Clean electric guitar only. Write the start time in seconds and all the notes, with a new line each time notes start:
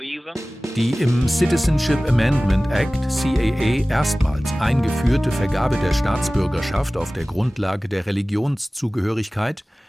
1.45 G3 A#3 D#4 G4
1.64 muted clean electric guitar stroke
1.87 G3 A#3 D#4 G4
2.30 F3 B3 D4 G4
2.49 muted clean electric guitar stroke
2.73 F3 B3 D4 G4
3.16 G3 C4 D#4 G4
3.36 muted clean electric guitar stroke
3.59 G3 C4 D#4 G4
4.01 G#3 C4 D#4 G#4
4.20 muted clean electric guitar stroke
4.45 G#3 C4 D#4 G#4
4.88 G3 A#3 D#4 G4
5.07 muted clean electric guitar stroke
5.31 G3 A#3 D#4 G4
5.74 F3 B3 D4 G4
5.92 muted clean electric guitar stroke
6.16 F3 B3 D4 G4
6.58 G3 C4 D#4 G4
6.77 muted clean electric guitar stroke
7.00 G3 C4 D#4 G4
7.43 G#3 C4 D#4 G#4
7.85 F3 A#3 D4 F4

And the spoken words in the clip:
Die im Citizenship Amendment Act CAA erstmals eingeführte Vergabe der Staatsbürgerschaft auf der Grundlage der Religionszugehörigkeit